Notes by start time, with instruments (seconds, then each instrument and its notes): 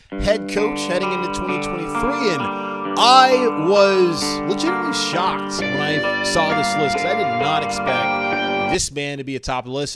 0.12 clean electric guitar G2
0.57 clean electric guitar D3
1.03 clean electric guitar G3
1.49 clean electric guitar D3
1.95 clean electric guitar A#3
2.40 clean electric guitar G3
2.85 clean electric guitar G2
3.31 clean electric guitar D3
3.76 clean electric guitar G3
4.22 clean electric guitar D3
4.67 clean electric guitar A#3
5.13 clean electric guitar G3
5.58 picked electric bass G1, clean electric guitar G2, ambient pad D3 A#3 G4 D5, lead electric guitar D5
6.04 clean electric guitar G3, felt piano D5
6.50 clean electric guitar A#3, lead electric guitar F5
6.94 clean electric guitar D3, felt piano A#4
7.40 clean electric guitar G3, felt piano A#4
7.86 clean electric guitar A#3, felt piano C5, lead electric guitar G5
8.32 picked electric bass G1, clean electric guitar G2, felt piano D5, lead electric guitar G5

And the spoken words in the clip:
head coach heading into 2023. And I was legitimately shocked when I saw this list because I did not expect this man to be atop the list.